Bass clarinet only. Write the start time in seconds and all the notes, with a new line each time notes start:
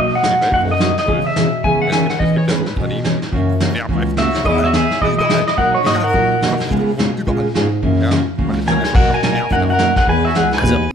Already playing: B2
0.52 F#2
1.08 C#3
1.36 B2
1.64 C#3
1.92 D#3
2.21 E3
2.77 B2
3.33 F#2
3.89 C#2
4.45 E2
5.02 B2
5.58 B2
5.86 G#2
6.14 A#2
6.42 B2
6.71 C#3
6.99 B2
7.27 A#2
7.55 G#2
7.83 F#2
8.39 C#2
8.95 B2
9.51 F#2
10.08 E2
10.36 C#2
10.63 D#2